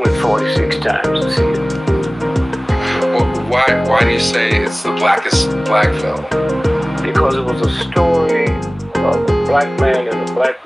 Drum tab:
CC |x---------------|----------------|----------------|----------------|
HH |--x---x---x---x-|--x---x---x---x-|--x---x---x---x-|--x---x---x---x-|
SH |xxxxxxxxxxxxxxxx|xxxxxxxxxxxxxxxx|xxxxxxxxxxxxxxxx|xxxxxxxxxxxxxxxx|
SD |------r--------r|------r-----r--r|------r--------r|------r-----r--r|
BD |o--o----o--o--o-|o--o----o--o----|o--o----o--o--o-|o--o----o--o----|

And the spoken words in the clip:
went 46 times to see it. Wh- Why why do you say it's the blackest black film? because it was a story of a black man and a black